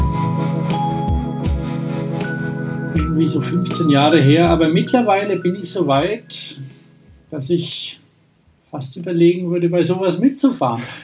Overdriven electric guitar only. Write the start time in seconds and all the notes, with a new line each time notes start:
Already playing: E3 B3
0.00 C#4 G#4
1.44 E3 B3
1.48 C#4 G#4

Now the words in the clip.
her. Irgendwie so 15 Jahre her, aber mittlerweile bin ich so weit, dass ich fast überlegen würde, bei sowas mitzufahren.